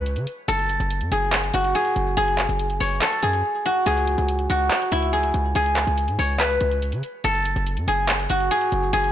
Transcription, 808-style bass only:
0.00 0.18 C#2 loud
0.17 0.27 C#3 loud
0.48 0.79 F#1 loud
0.80 1.03 F#1 loud
1.01 1.11 F#2 loud
1.12 1.52 F#1 loud
1.54 1.74 F#1 loud
1.96 2.16 F#1 loud
2.17 2.48 F#1 loud
2.49 2.79 F#1 loud
2.81 3.01 F#1 loud
3.23 3.43 F#2 loud
3.86 4.17 C#2 loud
4.18 4.48 C#2 loud
4.50 4.70 C#2 loud
4.92 5.32 C#2 loud
5.34 5.54 C#2 loud
5.55 5.86 C#2 loud
5.87 6.10 C#2 loud
6.08 6.18 G#2 loud
6.19 6.59 C#2 loud
6.61 6.94 C#2 loud
6.93 7.03 C#3 loud
7.24 7.55 F#1 loud
7.56 7.79 F#1 loud
7.77 7.87 F#2 loud
7.88 8.28 F#1 loud
8.30 8.50 F#1 loud
8.72 8.92 F#1 loud
8.93 9.12 F#1 loud

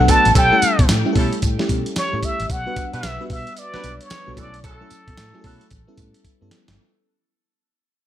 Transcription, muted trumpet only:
0.00 0.12 F#5 medium
0.10 0.36 A5 loud
0.38 0.86 G5 loud
1.98 2.26 C#5 loud
2.25 2.53 E5 loud
2.52 2.97 F#5 loud
2.95 3.31 E5 loud
3.32 3.60 E5 loud
3.59 4.04 D5 loud
4.02 4.41 C#5 loud
4.39 4.65 D5 medium
4.66 5.68 A4 medium

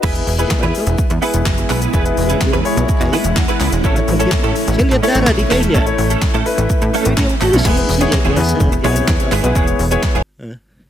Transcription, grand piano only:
0.03 0.31 E4 medium
0.03 0.31 G#4 medium
0.03 0.31 B4 medium
0.39 1.03 E4 medium
0.39 1.04 G#4 medium
0.39 1.04 B4 medium
1.22 1.77 E4 medium
1.22 1.78 G#4 medium
1.22 1.78 B4 medium
1.93 2.03 E4 medium
1.93 2.03 G#4 medium
1.93 2.03 B4 medium
2.05 2.52 E4 medium
2.05 2.52 G#4 medium
2.05 2.52 B4 loud
2.65 3.39 E4 medium
2.65 3.39 G#4 medium
2.65 3.39 C#5 loud
2.65 2.87 B5 medium
2.89 3.11 G#5 medium
3.13 3.35 E5 medium
3.37 3.81 F#5 medium
3.84 4.12 E4 medium
3.84 4.12 A4 medium
3.84 4.12 C#5 medium
4.20 4.84 E4 medium
4.20 4.85 A4 medium
4.20 4.85 C#5 loud
5.03 5.58 E4 medium
5.03 5.59 A4 medium
5.03 5.59 C#5 loud
5.74 5.84 E4 medium
5.74 5.84 A4 medium
5.74 5.84 C#5 medium
5.86 6.32 E4 medium
5.86 6.32 A4 medium
5.86 6.33 C#5 loud
6.46 7.20 E4 medium
6.46 7.20 A4 medium
6.46 7.20 B4 loud
7.65 7.93 B3 medium
7.65 7.93 E4 medium
7.65 7.93 G#4 medium
7.65 7.93 B4 medium
8.01 8.28 B3 medium
8.01 8.29 E4 medium
8.01 8.29 G#4 medium
8.01 8.29 C#5 loud
8.36 8.73 B3 medium
8.36 8.73 E4 medium
8.36 8.74 G#4 medium
8.36 8.74 B4 medium
8.84 9.30 B3 medium
8.84 9.30 E4 medium
8.84 9.30 G#4 medium
8.84 9.30 C#5 loud
9.43 9.53 B3 medium
9.43 9.53 E4 medium
9.43 9.53 G#4 medium
9.43 9.53 B4 loud
9.55 9.83 B3 medium
9.55 9.83 E4 medium
9.55 9.83 G#4 medium
9.55 9.83 C#5 loud
9.91 10.19 B3 medium
9.91 10.19 E4 medium
9.91 10.19 G#4 medium
9.91 10.19 C#5 loud

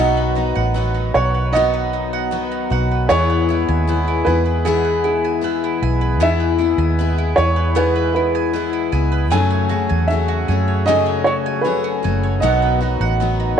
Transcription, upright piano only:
0.00 0.71 D#5 medium
1.14 1.55 C#5 medium
1.53 2.27 D#5 loud
3.09 4.22 C#5 loud
4.25 4.62 B4 medium
4.65 5.03 G#4 medium
5.04 5.78 G#4 medium
6.23 7.35 E5 loud
7.36 7.77 C#5 loud
7.76 8.13 B4 medium
8.14 8.89 B4 medium
9.32 10.12 G#5 loud
10.07 10.89 E5 medium
10.86 11.27 D#5 loud
11.24 11.33 C#5 medium
11.61 12.18 B4 medium
12.40 13.60 D#5 medium

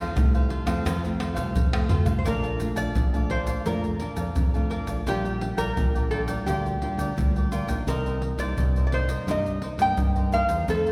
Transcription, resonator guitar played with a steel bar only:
2.19 2.26 C5 medium
2.28 2.76 A#4 medium
2.77 3.30 D5 medium
3.31 3.64 C5 medium
3.66 4.68 A#4 medium
5.08 5.62 G4 medium
5.58 6.08 A#4 loud
6.11 6.20 A4 medium
6.46 7.48 G4 medium
7.88 8.42 A#4 medium
8.40 8.86 D5 medium
8.87 8.93 D5 medium
8.94 9.26 C5 medium
9.31 9.78 D#5 medium
9.82 10.30 G5 medium
10.34 10.66 F5 medium
10.70 10.91 A4 medium

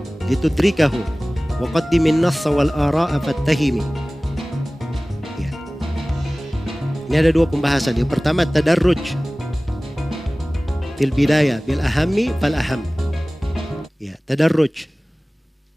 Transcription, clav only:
0.06 0.17 G#2 medium
0.06 0.17 D#3 medium
0.21 0.31 A#3 medium
0.21 0.31 C4 medium
0.21 0.31 F#4 medium
0.34 0.46 C4 medium
0.34 0.46 F#4 medium
0.50 0.60 G#2 medium
0.50 0.60 D#3 medium
0.63 0.74 C4 medium
0.63 0.75 F#4 medium
0.92 0.98 C4 soft
0.92 0.98 F#4 soft
1.07 1.17 G#2 medium
1.07 1.17 D#3 medium
1.20 1.32 A#3 medium
1.20 1.32 C4 medium
1.20 1.32 F#4 medium
1.49 1.61 A#3 medium
1.49 1.61 B3 medium
1.49 1.61 D#4 medium
1.49 1.61 F4 loud
1.78 1.90 C#3 medium
1.78 1.90 G#3 medium
1.93 2.03 A#3 medium
1.93 2.03 B3 medium
1.93 2.03 D#4 medium
1.93 2.03 F4 medium
2.21 2.32 A#3 medium
2.21 2.32 B3 medium
2.21 2.32 D#4 medium
2.21 2.32 F4 medium
2.35 2.47 C#3 medium
2.35 2.47 G#3 medium
2.50 2.61 A#3 medium
2.50 2.61 B3 medium
2.50 2.61 D#4 medium
2.50 2.61 F4 medium
2.63 2.75 D#4 medium
2.63 2.76 F4 medium
2.79 2.90 C#3 medium
2.79 2.90 G#3 medium
2.93 3.04 D#4 medium
2.93 3.04 F4 medium
3.22 3.28 D#4 soft
3.22 3.28 F4 soft
3.37 3.47 C#3 medium
3.37 3.47 G#3 medium
3.50 3.62 A#3 medium
3.50 3.62 B3 medium
3.50 3.62 D#4 medium
3.50 3.62 F4 medium
3.78 3.90 A#3 loud
3.78 3.90 B3 medium
3.78 3.91 D#4 medium
3.78 3.91 F4 loud
4.08 4.19 C#3 medium
4.08 4.19 G#3 medium
4.23 4.33 A#3 medium
4.23 4.33 B3 medium
4.23 4.33 D#4 medium
4.23 4.34 F4 medium
4.52 4.62 A#3 medium
4.52 4.62 B3 medium
4.52 4.62 D#4 medium
4.52 4.62 F4 medium
4.66 4.77 C#3 medium
4.66 4.77 G#3 medium
4.80 4.91 A#3 medium
4.80 4.91 B3 medium
4.80 4.91 D#4 medium
4.80 4.91 F4 medium
4.95 5.06 D#4 medium
4.95 5.06 F4 medium
5.09 5.20 C#3 medium
5.09 5.20 G#3 medium
5.23 5.35 D#4 medium
5.23 5.35 F4 medium
5.52 5.58 D#4 soft
5.52 5.58 F4 soft
5.67 5.77 C#3 medium
5.67 5.77 G#3 medium
5.80 5.92 A#3 medium
5.80 5.92 B3 medium
5.80 5.92 D#4 medium
5.80 5.92 F4 medium
6.09 6.21 B3 medium
6.09 6.21 D#4 medium
6.09 6.21 F4 loud
6.38 6.49 C#3 medium
6.38 6.49 G#3 medium
6.53 6.63 B3 medium
6.53 6.63 D#4 medium
6.53 6.63 F4 medium
6.81 6.92 B3 medium
6.81 6.92 D#4 medium
6.81 6.92 F4 medium
6.95 7.07 C#3 medium
6.95 7.07 G#3 medium
7.10 7.20 B3 medium
7.10 7.21 D#4 medium
7.10 7.21 F4 medium
7.38 7.49 B3 medium
7.38 7.49 D#4 medium
7.38 7.49 F4 medium
7.52 7.64 C#3 medium
7.52 7.64 G#3 medium
7.67 7.77 B3 medium
7.67 7.78 D#4 medium
7.67 7.78 F4 medium
7.81 7.87 D#4 soft
7.81 7.87 F4 soft
7.96 8.06 C#3 medium
7.96 8.06 G#3 medium
8.09 8.21 B3 medium
8.09 8.21 D#4 medium
8.09 8.21 F4 medium
8.37 8.50 B3 loud
8.37 8.50 D#4 medium
8.37 8.50 F4 loud
8.66 8.78 C#3 medium
8.66 8.78 G#3 medium
8.81 8.92 B3 medium
8.81 8.92 D#4 medium
8.81 8.92 F4 medium
9.10 9.21 B3 medium
9.10 9.21 D#4 medium
9.10 9.21 F4 medium
9.24 9.36 C#3 medium
9.24 9.36 G#3 medium
9.39 9.50 B3 medium
9.39 9.50 D#4 medium
9.39 9.50 F4 loud
9.68 9.79 B3 medium
9.68 9.79 D#4 medium
9.68 9.79 F4 medium
9.82 9.93 C#3 medium
9.82 9.93 G#3 medium
9.97 10.07 B3 medium
9.97 10.07 D#4 medium
9.97 10.08 F4 loud
10.10 10.17 D#4 soft
10.10 10.17 F4 soft
10.26 10.36 C#3 medium
10.26 10.36 G#3 medium
10.39 10.51 B3 medium
10.39 10.51 D#4 medium
10.39 10.51 F4 medium
10.68 10.79 G#3 loud
10.68 10.80 C#4 medium
10.68 10.80 F4 loud
10.96 11.08 D#3 medium
11.11 11.22 G#3 medium
11.11 11.22 C#4 medium
11.11 11.22 F4 medium
11.40 11.51 G#3 medium
11.40 11.51 C#4 medium
11.40 11.51 F4 medium
11.54 11.66 D#3 medium
11.69 11.80 G#3 medium
11.69 11.80 C#4 medium
11.69 11.80 F4 medium
11.98 12.08 G#3 medium
11.98 12.08 C#4 medium
11.98 12.08 F4 medium
12.11 12.23 D#3 medium
12.26 12.37 G#3 medium
12.26 12.37 C#4 medium
12.26 12.37 F4 medium
12.40 12.46 C#4 soft
12.40 12.46 F4 soft
12.56 12.66 D#3 medium
12.69 12.80 G#3 medium
12.69 12.81 C#4 medium
12.69 12.81 F4 medium
12.98 13.09 G#3 loud
12.98 13.10 C#4 medium
12.98 13.10 F4 loud
13.27 13.38 D#3 medium
13.42 13.52 G#3 medium
13.42 13.52 C#4 medium
13.42 13.52 F4 medium
13.70 13.81 G#3 medium
13.70 13.81 C#4 medium
13.70 13.81 F4 medium
13.84 13.89 D#3 medium

